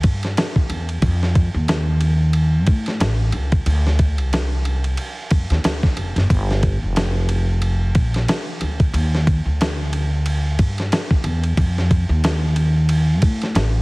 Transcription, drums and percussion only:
0.03 kick medium
0.03 ride medium
0.23 snare soft
0.23 ride soft
0.37 snare loud
0.37 hi-hat pedal soft
0.37 ride medium
0.56 kick medium
0.70 ride medium
0.89 ride soft
1.02 kick loud
1.02 ride medium
1.23 snare soft
1.35 kick medium
1.35 ride soft
1.68 snare loud
1.68 hi-hat pedal soft
1.68 ride medium
2.01 ride medium
2.33 ride medium
2.67 kick medium
2.67 ride medium
2.86 snare soft
2.86 ride soft
3.00 snare loud
3.00 hi-hat pedal soft
3.00 ride medium
3.32 ride medium
3.52 kick medium
3.52 ride soft
3.66 ride medium
3.87 snare soft
3.99 kick medium
3.99 ride medium
4.18 ride soft
4.33 snare loud
4.33 hi-hat pedal soft
4.33 ride medium
4.65 ride medium
4.84 ride soft
4.97 ride medium
5.30 kick medium
5.30 ride medium
5.50 snare soft
5.50 ride soft
5.64 snare loud
5.64 hi-hat pedal soft
5.64 ride medium
5.83 kick medium
5.83 snare soft
5.97 ride medium
6.16 snare soft
6.16 ride soft
6.30 kick medium
6.30 ride medium
6.51 snare soft
6.63 kick medium
6.63 ride soft
6.96 snare loud
6.96 hi-hat pedal soft
6.96 ride medium
7.29 ride medium
7.62 ride medium
7.95 kick medium
7.95 ride medium
8.14 snare soft
8.14 ride soft
8.28 snare loud
8.28 hi-hat pedal soft
8.28 ride medium
8.61 ride medium
8.80 kick medium
8.80 ride soft
8.94 ride medium
9.15 snare soft
9.27 kick medium
9.27 ride medium
9.61 snare loud
9.61 hi-hat pedal soft
9.61 ride medium
9.93 ride medium
10.26 ride medium
10.59 kick medium
10.59 ride medium
10.78 snare soft
10.78 ride soft
10.92 snare loud
10.92 hi-hat pedal soft
10.92 ride medium
11.11 kick medium
11.24 ride medium
11.44 ride soft
11.57 kick loud
11.57 ride medium
11.78 snare soft
11.91 kick medium
11.91 ride medium
12.24 snare loud
12.24 hi-hat pedal soft
12.24 ride medium
12.56 ride medium
12.89 ride medium
13.22 kick medium
13.22 ride medium
13.42 snare soft
13.42 ride soft
13.55 snare loud
13.55 hi-hat pedal soft
13.55 ride medium

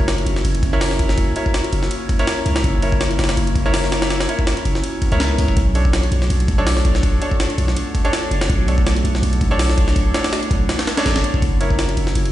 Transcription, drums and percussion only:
0.08 snare loud
0.08 ride medium
0.18 ride soft
0.26 ride medium
0.36 snare soft
0.45 ride medium
0.55 ride soft
0.63 kick medium
0.63 ride medium
0.81 snare loud
0.81 open hi-hat medium
0.91 snare medium
0.99 kick loud
0.99 ride medium
1.09 snare medium
1.18 kick loud
1.18 ride medium
1.36 ride medium
1.46 kick loud
1.54 snare loud
1.54 ride medium
1.64 ride soft
1.73 ride medium
1.83 snare soft
1.91 ride medium
2.09 kick loud
2.09 ride medium
2.19 ride soft
2.27 snare loud
2.27 ride loud
2.46 ride medium
2.56 snare loud
2.56 ride medium
2.64 kick loud
2.64 ride medium
2.82 ride medium
2.92 kick loud
3.01 snare loud
3.01 ride medium
3.11 ride soft
3.19 snare medium
3.19 ride medium
3.24 snare medium
3.24 ride medium
3.29 snare loud
3.29 ride medium
3.37 ride medium
3.47 ride soft
3.56 kick medium
3.56 ride medium
3.74 snare loud
3.74 open hi-hat medium
3.84 snare medium
3.92 snare loud
3.92 ride medium
4.02 snare loud
4.02 ride medium
4.10 snare loud
4.10 ride medium
4.20 snare loud
4.20 ride medium
4.29 ride medium
4.39 kick loud
4.47 snare loud
4.47 ride medium
4.57 ride soft
4.65 ride medium
4.75 snare soft
4.84 ride medium
5.02 kick loud
5.02 ride medium
5.12 ride soft
5.20 snare loud
5.20 ride medium
5.38 ride medium
5.48 kick medium
5.57 kick loud
5.57 ride medium
5.75 ride medium
5.85 kick loud
5.93 snare loud
5.93 ride medium
6.03 ride soft
6.12 ride medium
6.22 snare soft
6.30 ride medium
6.40 ride soft
6.48 kick loud
6.48 ride medium
6.67 snare loud
6.67 open hi-hat medium
6.77 snare medium
6.85 kick loud
6.85 ride medium
6.95 snare medium
7.03 kick loud
7.03 ride medium
7.22 ride medium
7.32 kick loud
7.40 snare loud
7.40 ride medium
7.50 ride soft
7.58 ride medium
7.68 snare soft
7.76 ride medium
7.95 kick loud
7.95 ride medium
8.05 ride soft
8.13 snare loud
8.13 ride medium
8.31 ride medium
8.41 snare loud
8.41 ride medium
8.50 kick loud
8.50 ride medium
8.68 ride medium
8.78 kick loud
8.87 snare loud
8.87 ride medium
8.96 ride soft
9.05 ride medium
9.15 snare medium
9.23 ride medium
9.33 ride soft
9.41 kick loud
9.41 ride medium
9.59 snare loud
9.59 open hi-hat medium
9.69 snare medium
9.78 kick loud
9.78 ride medium
9.88 snare medium
9.96 kick loud
9.96 ride medium
10.14 snare loud
10.14 ride medium
10.24 snare loud
10.24 ride medium
10.33 snare loud
10.33 ride medium
10.43 ride soft
10.51 kick loud
10.51 ride medium
10.69 snare loud
10.69 ride medium
10.79 snare loud
10.79 ride medium
10.87 snare loud
10.87 ride medium
10.97 snare loud
10.97 ride medium
11.06 snare loud
11.06 ride medium
11.16 snare loud
11.16 ride medium
11.24 ride medium
11.34 kick loud
11.42 kick loud
11.42 ride medium
11.61 ride medium
11.71 kick loud
11.79 snare loud
11.79 ride medium
11.89 ride soft
11.97 ride medium
12.07 snare soft
12.15 ride medium
12.25 ride soft

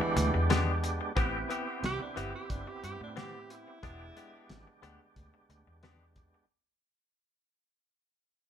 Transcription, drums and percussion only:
0.17 closed hi-hat medium
0.50 snare loud
0.50 closed hi-hat medium
0.84 closed hi-hat medium
1.17 kick loud
1.17 closed hi-hat medium
1.50 closed hi-hat medium
1.84 snare loud
1.84 closed hi-hat medium
2.17 closed hi-hat medium
2.50 kick medium
2.50 closed hi-hat medium
2.84 closed hi-hat medium
3.17 snare loud
3.17 closed hi-hat medium
3.50 closed hi-hat medium
3.83 kick loud
3.83 closed hi-hat medium
4.17 closed hi-hat medium
4.49 snare loud
4.49 closed hi-hat medium
4.83 closed hi-hat medium
5.16 kick medium
5.16 closed hi-hat medium
5.50 closed hi-hat medium
5.83 snare loud
5.83 closed hi-hat medium
6.16 kick medium
6.16 closed hi-hat medium

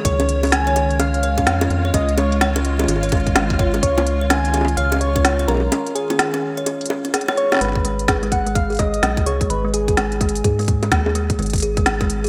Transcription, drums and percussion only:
0.05 kick loud
0.05 closed hi-hat medium
0.20 closed hi-hat soft
0.20 high bongo medium
0.29 closed hi-hat medium
0.43 closed hi-hat soft
0.43 high bongo medium
0.45 closed hi-hat soft
0.47 closed hi-hat soft
0.49 closed hi-hat soft
0.51 snare loud
0.51 closed hi-hat soft
0.52 closed hi-hat medium
0.67 closed hi-hat soft
0.76 closed hi-hat medium
0.76 high bongo medium
0.91 closed hi-hat soft
1.00 closed hi-hat medium
1.00 high bongo medium
1.14 closed hi-hat soft
1.23 closed hi-hat medium
1.38 kick medium
1.38 closed hi-hat soft
1.38 high bongo soft
1.47 snare loud
1.47 closed hi-hat medium
1.61 closed hi-hat soft
1.61 high bongo medium
1.70 closed hi-hat soft
1.94 kick loud
1.94 closed hi-hat medium
1.94 high bongo medium
2.09 closed hi-hat soft
2.18 closed hi-hat medium
2.18 high bongo medium
2.32 closed hi-hat soft
2.41 snare loud
2.41 closed hi-hat medium
2.56 closed hi-hat soft
2.56 high bongo medium
2.65 closed hi-hat medium
2.79 closed hi-hat soft
2.79 high bongo medium
2.84 high bongo medium
2.88 closed hi-hat medium
2.88 high bongo medium
2.96 high bongo soft
3.03 closed hi-hat soft
3.09 kick loud
3.09 closed hi-hat soft
3.12 closed hi-hat medium
3.12 high bongo medium
3.17 closed hi-hat soft
3.20 closed hi-hat soft
3.27 kick medium
3.27 closed hi-hat soft
3.36 snare loud
3.36 closed hi-hat medium
3.36 high bongo medium
3.50 kick loud
3.50 closed hi-hat soft
3.59 kick loud
3.59 closed hi-hat soft
3.74 closed hi-hat soft
3.74 high bongo medium
3.83 kick loud
3.83 closed hi-hat loud
3.98 closed hi-hat soft
3.98 high bongo medium
4.07 closed hi-hat medium
4.30 snare loud
4.30 closed hi-hat medium
4.30 high bongo medium
4.45 closed hi-hat soft
4.54 closed hi-hat medium
4.54 high bongo soft
4.57 high bongo soft
4.61 high bongo medium
4.65 closed hi-hat soft
4.65 high bongo medium
4.77 closed hi-hat medium
4.92 closed hi-hat soft
4.92 high bongo medium
4.94 high bongo soft
4.96 high bongo soft
4.99 closed hi-hat medium
4.99 high bongo soft
5.01 high bongo soft
5.05 high bongo soft
5.08 high bongo soft
5.12 kick medium
5.12 closed hi-hat soft
5.12 high bongo soft
5.25 snare loud
5.25 closed hi-hat medium
5.39 closed hi-hat soft
5.48 closed hi-hat soft
5.48 high bongo soft
5.51 high bongo soft
5.54 high bongo soft
5.57 high bongo soft
5.60 high bongo soft
5.72 closed hi-hat loud
5.72 high bongo medium
5.87 closed hi-hat soft
5.96 closed hi-hat medium
6.10 closed hi-hat soft
6.10 high bongo medium
6.19 snare loud
6.19 closed hi-hat loud
6.34 closed hi-hat soft
6.57 closed hi-hat soft
6.66 closed hi-hat medium
6.66 high bongo medium
6.81 closed hi-hat soft
6.86 closed hi-hat medium
6.90 high bongo medium
7.05 closed hi-hat soft
7.14 snare medium
7.14 closed hi-hat loud
7.21 closed hi-hat soft
7.29 snare medium
7.29 high bongo medium
7.37 closed hi-hat soft
7.52 snare medium
7.52 closed hi-hat soft
7.52 high bongo medium
7.54 snare medium
7.57 snare medium
7.59 snare soft
7.61 snare soft
7.61 closed hi-hat medium
7.65 snare soft
7.68 snare soft
7.72 kick loud
7.72 snare soft
7.85 closed hi-hat medium
7.99 closed hi-hat medium
8.08 kick loud
8.08 snare loud
8.08 closed hi-hat medium
8.23 closed hi-hat soft
8.32 kick loud
8.32 closed hi-hat medium
8.47 closed hi-hat medium
8.55 kick loud
8.55 closed hi-hat medium
8.55 high bongo soft
8.70 closed hi-hat soft
8.72 closed hi-hat soft
8.75 closed hi-hat soft
8.77 kick loud
8.77 closed hi-hat soft
8.79 closed hi-hat medium
8.79 high bongo medium
8.94 closed hi-hat medium
9.03 snare loud
9.03 closed hi-hat medium
9.17 kick loud
9.17 closed hi-hat soft
9.26 closed hi-hat medium
9.41 kick loud
9.41 closed hi-hat medium
9.50 closed hi-hat medium
9.74 closed hi-hat medium
9.88 kick loud
9.88 closed hi-hat medium
9.97 snare loud
9.97 closed hi-hat medium
10.12 closed hi-hat soft
10.21 kick loud
10.21 closed hi-hat medium
10.21 high bongo soft
10.29 closed hi-hat medium
10.35 closed hi-hat medium
10.44 kick loud
10.44 closed hi-hat medium
10.59 closed hi-hat soft
10.61 closed hi-hat soft
10.63 closed hi-hat soft
10.65 closed hi-hat soft
10.66 kick loud
10.66 closed hi-hat soft
10.68 closed hi-hat medium
10.83 closed hi-hat medium
10.83 high bongo medium
10.92 kick loud
10.92 snare loud
10.92 closed hi-hat medium
11.06 high bongo medium
11.15 closed hi-hat medium
11.30 kick loud
11.30 closed hi-hat medium
11.39 closed hi-hat soft
11.42 closed hi-hat soft
11.46 closed hi-hat soft
11.50 kick loud
11.50 closed hi-hat soft
11.53 closed hi-hat medium
11.56 closed hi-hat medium
11.58 closed hi-hat medium
11.60 closed hi-hat medium
11.62 closed hi-hat medium
11.77 kick loud
11.77 closed hi-hat medium
11.86 snare loud
11.86 closed hi-hat medium
12.01 kick loud
12.01 closed hi-hat soft
12.10 closed hi-hat medium
12.24 closed hi-hat medium

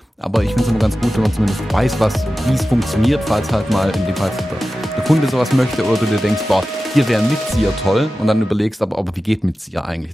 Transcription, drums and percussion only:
0.36 kick loud
0.36 snare soft
0.36 closed hi-hat medium
0.47 closed hi-hat soft
0.58 open hi-hat medium
0.69 closed hi-hat soft
0.80 kick loud
0.80 snare soft
0.80 closed hi-hat medium
0.92 closed hi-hat soft
1.03 open hi-hat loud
1.14 closed hi-hat medium
1.25 kick loud
1.25 snare soft
1.25 closed hi-hat medium
1.48 open hi-hat loud
1.59 closed hi-hat medium
1.70 kick loud
1.70 snare medium
1.70 closed hi-hat medium
1.81 closed hi-hat soft
1.92 open hi-hat loud
2.04 closed hi-hat medium
2.15 kick loud
2.15 snare medium
2.15 closed hi-hat medium
2.26 closed hi-hat soft
2.37 open hi-hat loud
2.48 closed hi-hat medium
2.60 kick loud
2.60 snare medium
2.60 closed hi-hat medium
2.71 closed hi-hat soft
2.82 open hi-hat loud
2.93 closed hi-hat soft
3.04 kick loud
3.04 snare medium
3.04 closed hi-hat medium
3.27 open hi-hat loud
3.49 kick loud
3.49 snare medium
3.49 closed hi-hat medium
3.60 closed hi-hat soft
3.72 open hi-hat loud
3.83 closed hi-hat medium
3.94 kick loud
3.94 snare medium
3.94 closed hi-hat medium
4.05 closed hi-hat soft
4.16 snare medium
4.16 open hi-hat loud
4.28 closed hi-hat medium
4.39 kick loud
4.39 snare medium
4.39 closed hi-hat medium
4.50 closed hi-hat soft
4.61 snare medium
4.61 open hi-hat loud
4.72 closed hi-hat soft
4.84 kick loud
4.84 snare medium
4.84 closed hi-hat medium
5.06 snare medium
5.06 open hi-hat loud
5.17 closed hi-hat soft
5.28 kick loud
5.28 snare medium
5.28 closed hi-hat medium
5.39 closed hi-hat soft
5.51 snare medium
5.51 open hi-hat loud
5.62 closed hi-hat medium
5.73 kick loud
5.73 snare medium
5.73 closed hi-hat medium
5.84 snare medium
5.84 closed hi-hat soft
5.95 snare medium
5.95 open hi-hat loud
6.07 snare medium
6.07 closed hi-hat soft
6.18 kick loud
6.18 snare loud
6.18 closed hi-hat medium
6.29 snare medium
6.29 closed hi-hat soft
6.40 snare loud
6.40 open hi-hat loud
6.51 snare medium
6.63 kick loud
6.63 snare loud
6.63 closed hi-hat medium
6.68 snare medium
6.74 snare medium
6.79 snare medium
6.85 snare loud
6.85 open hi-hat loud
6.91 snare loud
6.96 snare medium
6.96 closed hi-hat soft
7.02 snare loud
7.07 kick loud
7.07 snare loud
7.07 closed hi-hat medium
7.13 snare medium
7.19 snare medium
7.19 closed hi-hat soft
7.24 snare medium
7.30 snare loud
7.30 open hi-hat loud
7.35 snare loud
7.41 snare loud
7.41 closed hi-hat medium
7.47 snare loud
7.52 kick loud
7.52 crash medium

